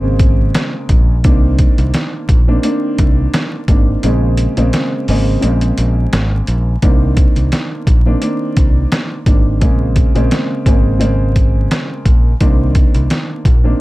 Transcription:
Already playing: fingered electric bass G#1, grand piano C#3 G#3 A#3 C4
0.19 kick, closed hi-hat
0.55 snare, closed hi-hat
0.89 fingered electric bass A#1, kick, closed hi-hat
1.24 fingered electric bass C2, grand piano D#3 A#3 C4 D4, kick, closed hi-hat
1.59 kick, closed hi-hat
1.78 fingered electric bass C2, closed hi-hat
1.94 snare, closed hi-hat
2.29 fingered electric bass A#1, kick, closed hi-hat
2.48 grand piano D#3 A#3 C4 D4
2.63 grand piano D#3 A#3 C4 D4, closed hi-hat
2.98 fingered electric bass C2, kick, closed hi-hat
3.34 snare, closed hi-hat
3.68 fingered electric bass G#1, grand piano D#3 A#3 C4 D4, kick, closed hi-hat
4.03 fingered electric bass A#1, grand piano C#3 G#3 A#3 C4, closed hi-hat
4.37 closed hi-hat
4.57 fingered electric bass A#1, grand piano C#3 G#3 A#3 C4, closed hi-hat
4.73 snare, closed hi-hat
5.08 fingered electric bass G#1, grand piano C#3 G#3 A#3 C4, open hi-hat
5.41 fingered electric bass A#1, grand piano C#3 G#3 A#3 C4, closed hi-hat
5.61 closed hi-hat
5.78 fingered electric bass A#1, closed hi-hat
6.13 fingered electric bass G#1, snare, closed hi-hat
6.47 fingered electric bass A#1, closed hi-hat
6.82 fingered electric bass C2, grand piano D#3 A#3 C4 D4, kick, closed hi-hat
7.17 kick, closed hi-hat
7.36 fingered electric bass C2, closed hi-hat
7.52 snare, closed hi-hat
7.87 fingered electric bass A#1, kick, closed hi-hat
8.06 grand piano D#3 A#3 C4 D4
8.21 grand piano D#3 A#3 C4 D4, closed hi-hat
8.57 fingered electric bass C2, kick, closed hi-hat
8.92 snare, closed hi-hat
9.26 fingered electric bass G#1, grand piano D#3 A#3 C4 D4, kick, closed hi-hat
9.61 fingered electric bass A#1, grand piano C#3 G#3 A#3 C4, kick, closed hi-hat
9.96 kick, closed hi-hat
10.15 fingered electric bass A#1, grand piano C#3 G#3 A#3 C4, closed hi-hat
10.31 snare, closed hi-hat
10.66 fingered electric bass G#1, grand piano C#3 G#3 A#3 C4, kick, closed hi-hat
10.99 grand piano C#3 G#3 A#3 C4, closed hi-hat
11.36 kick, closed hi-hat
11.71 snare, closed hi-hat
12.05 fingered electric bass A#1, kick, closed hi-hat
12.40 fingered electric bass C2, grand piano D#3 A#3 C4 D4, kick, closed hi-hat
12.75 kick, closed hi-hat
12.95 fingered electric bass C2, closed hi-hat
13.10 snare, closed hi-hat
13.45 fingered electric bass A#1, kick, closed hi-hat
13.64 grand piano D#3 A#3 C4 D4

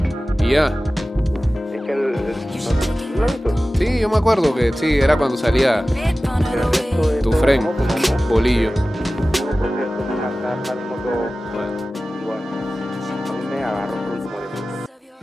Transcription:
Already playing: tine electric piano G#3 D#4 F4 G#4 C5
0.10 tonewheel organ D#4 F4 G#4, closed hi-hat
0.28 fingered electric bass F#1, closed hi-hat
0.39 fingered electric bass F1, tine electric piano G#3 D#4 F4 C5, tonewheel organ D#4 F4 G#4, kick, closed hi-hat
0.68 tonewheel organ D#4 F4 G#4, closed hi-hat
0.85 kick, closed hi-hat
0.97 tine electric piano G#3 D#4 F4 C5, muted fingered electric bass stroke, snare, clap, closed hi-hat
1.15 fingered electric bass G#1
1.26 kick, closed hi-hat
1.43 fingered electric bass A#1, kick, closed hi-hat
1.55 tine electric piano G#3 D#4 F4 C5
2.13 tine electric piano F#3 D#4 F4 C5 G#5
2.19 tine electric piano G#3
2.42 tine electric piano F5
2.69 fingered electric bass F1, tine electric piano A#3 D#4 F4 C5, tonewheel organ D#4 F4 A#4, kick, closed hi-hat, crash
2.88 tine electric piano A#3 D#4 F4 C5
2.99 closed hi-hat
3.17 fingered electric bass G#1, tonewheel organ D#4 F4 A#4, closed hi-hat
3.28 snare, clap, closed hi-hat
3.45 fingered electric bass A#1, tine electric piano A#3 D#4 F4 G#4
3.57 kick, open hi-hat
3.74 fingered electric bass F1, kick, snare, closed hi-hat
3.86 fingered electric bass F1, closed hi-hat
4.15 fingered electric bass F2, kick, closed hi-hat
4.32 snare, closed hi-hat
4.44 tine electric piano A#3 D#4 F4 C5, muted fingered electric bass stroke, snare, clap, closed hi-hat
4.61 fingered electric bass C2, kick
4.72 tonewheel organ D#4 F4 A#4, open hi-hat
4.90 fingered electric bass F#1, closed hi-hat
5.01 fingered electric bass F1, tine electric piano A#3 D#4 F4 C5, tonewheel organ D#4 F4 A#4, kick, closed hi-hat, tambourine
5.19 tine electric piano A#3 D#4 F4 C5
5.30 closed hi-hat, tambourine
5.47 fingered electric bass G#1, tine electric piano A#3 D#4 F4 C5, tonewheel organ D#4 F4 A#4, kick, closed hi-hat
5.59 snare, clap, closed hi-hat, tambourine
5.88 muted fingered electric bass stroke, kick, open hi-hat
6.05 fingered electric bass A#1, kick, snare, closed hi-hat
6.16 muted fingered electric bass stroke, closed hi-hat, tambourine
6.34 fingered electric bass F2
6.45 tonewheel organ D#4 F4 A#4, closed hi-hat, tambourine
6.63 fingered electric bass D#2, kick, snare, closed hi-hat
6.74 snare, clap, closed hi-hat, tambourine
6.91 fingered electric bass F2, tine electric piano A#3 D#4 F4 C5
7.03 kick, open hi-hat, tambourine
7.21 fingered electric bass F#1, closed hi-hat
7.31 fingered electric bass G#1, accordion C3 F#3 G#3 D#4, tine electric piano G#3 D#4 F#4 C5, tonewheel organ C4 F#4 G#4, kick, closed hi-hat, tambourine
7.49 tine electric piano G#3 D#4 F#4 C5
7.61 closed hi-hat, tambourine
7.78 fingered electric bass A#1, tonewheel organ C4 F#4 G#4, closed hi-hat
7.89 snare, clap, closed hi-hat, tambourine
8.06 fingered electric bass C2, tine electric piano G#3 D#4 F#4 A#4
8.18 kick, open hi-hat
8.36 fingered electric bass G#1, kick, snare, closed hi-hat
8.47 fingered electric bass G#1, closed hi-hat, tambourine
8.76 fingered electric bass G#2, kick, closed hi-hat, tambourine
8.94 snare, closed hi-hat
9.05 tine electric piano G#3 D#4 F#4 G#4, muted fingered electric bass stroke, snare, clap, closed hi-hat, tambourine
9.23 fingered electric bass D#2, kick
9.33 tonewheel organ C4 F#4 G#4, open hi-hat, tambourine
9.51 fingered electric bass F#1, closed hi-hat
9.62 tine electric piano G#3 D#4 F#4 A#4, tonewheel organ C4 F#4 G#4
9.81 tine electric piano G#3 D#4 F#4 C5
10.09 tine electric piano G#3 D#4 F#4 A#4, tonewheel organ C4 F#4 G#4
11.07 tonewheel organ C4 F#4 G#4
11.53 tine electric piano G#3 D#4 F#4 C5
11.93 accordion C3 D#3 A#3 D5, tine electric piano G3 C4 D4 D#4 A#4
12.51 tine electric piano G3 C4 D4 D#4 A#4
12.80 tine electric piano G3 C4 D4 D#4 A#4
13.09 tine electric piano G3 C4 D4 D#4 A#4
13.67 tine electric piano G3 C4 D4 D#4 A#4
13.95 tine electric piano G3 C4 D4 D#4 A#4
14.24 accordion D3 G3 B3 F4
14.53 tine electric piano B2 G3 B3 D4 F4 B4

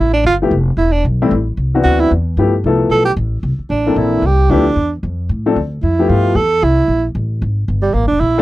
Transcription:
Already playing: tenor saxophone E4
0.00 upright bass A1
0.13 tenor saxophone D4
0.25 upright bass G1, tenor saxophone F4
0.42 upright piano F3 A3 B3 E4 G4
0.51 upright bass F1
0.77 upright bass E1, tenor saxophone E4
0.92 tenor saxophone D4
1.04 upright bass B1
1.22 upright piano E3 G3 A3 C4 E4
1.31 upright bass A1
1.57 upright bass C2
1.74 upright piano E3 B3 C4 D4 F#4
1.84 upright bass D2, tenor saxophone F#4
2.00 tenor saxophone E4
2.11 upright bass E2
2.37 upright bass G2, upright piano F3 A3 B3 E4 G4
2.64 upright bass C2, upright piano F3 A3 B3 E4 A4
2.90 upright bass B1, tenor saxophone A4
3.05 tenor saxophone G4
3.16 upright bass A1
3.43 upright bass C2
3.58 muted upright bass stroke
3.70 upright bass A1, tenor saxophone D4
3.86 upright piano E3 A#3 C4 D4 A4
3.96 upright bass A#1, tenor saxophone E4
4.22 upright bass C2
4.26 tenor saxophone G4
4.50 upright bass D2, upright piano F3 A3 B3 E4 G4, tenor saxophone D4
4.76 upright bass E2
5.03 upright bass F2
5.29 upright bass A2
5.46 upright piano F3 A3 C4 D4 A4
5.56 upright bass D2
5.83 upright bass F2, tenor saxophone E4
5.99 upright piano F3 A3 B3 E4 G4
6.09 upright bass G2, tenor saxophone F4
6.35 upright bass E2, tenor saxophone A4
6.62 upright bass C2, tenor saxophone E4
6.88 upright bass A#1
7.15 upright bass A1
7.42 upright bass G#1
7.68 upright bass G1
7.82 tenor saxophone G3
7.94 upright bass A1, tenor saxophone A#3
8.03 upright bass G1
8.08 upright bass E1, tenor saxophone D4
8.20 upright bass A#1, tenor saxophone E4
8.38 upright piano E3 A#3 C4 D4

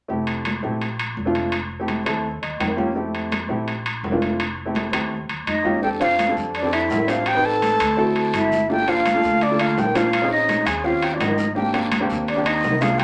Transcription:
0.08 upright bass F1, grand piano A3 C4 E4 G4, high conga
0.27 high conga, high timbale
0.45 high conga, high timbale
0.62 upright bass A#1, grand piano A3 C4 E4 G4, high conga
0.81 high conga, high timbale
0.99 high conga, high timbale
1.17 upright bass F1, high conga
1.25 grand piano A3 C4 D4 F4
1.35 high conga, high timbale
1.52 high conga, high timbale
1.71 high conga
1.79 grand piano A3 C4 E4 G4
1.88 high conga, high timbale
2.05 upright bass D#2, grand piano A3 C4 E4 A4, high timbale
2.24 high conga
2.42 upright bass D#2, grand piano D#5, high conga, high timbale
2.60 upright bass F2, grand piano G5, high conga, high timbale, low timbale
2.77 grand piano A#3 C#4 F4 G4, high conga
2.95 grand piano A3 C4 E4 G4, high conga
3.15 high conga, high timbale
3.32 high conga, high timbale
3.49 upright bass A#1, grand piano A3 C4 E4 G4, high conga
3.68 high conga, high timbale
3.86 high conga, high timbale
4.03 upright bass F1, high conga, low timbale
4.11 grand piano A3 C4 D4 F4
4.21 high conga, high timbale
4.39 high conga, high timbale
4.58 high conga
4.65 grand piano A3 C4 E4 G4
4.75 high conga, high timbale
4.92 upright bass D#2, grand piano A3 C4 E4 G4, high timbale
5.11 high conga
5.29 upright bass D#2, high conga, high timbale
5.47 upright bass F2, flute D#4 D#5, high conga, high timbale
5.64 grand piano A#3 C#4 F4 G4, high conga
5.82 grand piano C4 D4 G4 A4, flute G4 G5, high conga, long guiro
6.00 grand piano C4 D4 G4 C5, flute F4 F5, high conga, high timbale
6.19 high conga, high timbale, short guiro
6.28 grand piano C4 D4 G4 A4
6.37 upright bass F2, high conga, short guiro
6.54 flute D4 D5, high conga, high timbale, long guiro
6.63 grand piano C4 D4 G4 A4
6.73 flute E4 E5, high conga, high timbale
6.90 upright bass A1, high conga, low timbale, short guiro
7.08 grand piano C4 D4 G4 C5, flute F4 F5, high timbale, short guiro
7.26 flute G4 G5, high conga, high timbale, long guiro
7.35 grand piano C4 D#4 G4 B4
7.45 flute A4 A5, high conga
7.62 high conga, high timbale, short guiro
7.80 upright bass D2, high conga, high timbale, short guiro
7.97 grand piano C4 E4 F#4 A4, high conga, long guiro
8.16 high conga, high timbale
8.34 upright bass G1, flute E4 E5, high conga, high timbale, short guiro
8.52 high conga, short guiro
8.69 grand piano A#3 D4 F4 A4, flute G4 G5, high conga, long guiro
8.86 grand piano A#3 D4 F4 C5, flute F4 F5, high conga, high timbale
9.05 high conga, high timbale, short guiro
9.14 grand piano A#3 D4 F4 A4
9.24 upright bass D2, high conga, short guiro
9.41 flute D4 D5, high conga, high timbale, long guiro
9.50 grand piano A#3 D4 F4 A4
9.59 flute F4 F5, high timbale
9.77 upright bass A#1, flute G4 G5, high conga, low timbale, short guiro
9.94 grand piano A#3 D4 F4 C5, flute F4 F5, high conga, high timbale, short guiro
10.13 high conga, high timbale, long guiro
10.22 grand piano C4 C#4 D#4 G#4
10.31 flute D#4 D#5, high conga
10.48 high conga, high timbale, short guiro
10.66 upright bass D#2, flute G#4 G#5, high timbale, short guiro
10.84 grand piano C4 C#4 F4 G4, flute F4 F5, high conga, long guiro
11.02 flute G4 G5, high conga, high timbale
11.14 flute D4 D5
11.20 upright bass G#1, flute D#4 D#5, high conga, high timbale, low timbale, short guiro
11.38 high conga, short guiro
11.55 grand piano A#3 C4 D4 G4, flute G4 G5, high conga, long guiro
11.73 grand piano A#3 C4 D4 G4, high conga, high timbale
11.92 high conga, high timbale, short guiro
12.00 grand piano A#3 C4 D4 G4
12.10 upright bass D#2, high conga, short guiro
12.28 flute D4 D5, high conga, high timbale, long guiro
12.36 grand piano A#3 C4 D4 G4, flute D4 D5
12.46 flute D#4 D#5, high conga, high timbale
12.63 upright bass C2, high conga, low timbale, short guiro
12.81 grand piano A#3 C4 D4 G#4, flute F4 F5, high conga, high timbale, short guiro
12.98 flute G4 G5, high conga, high timbale, long guiro

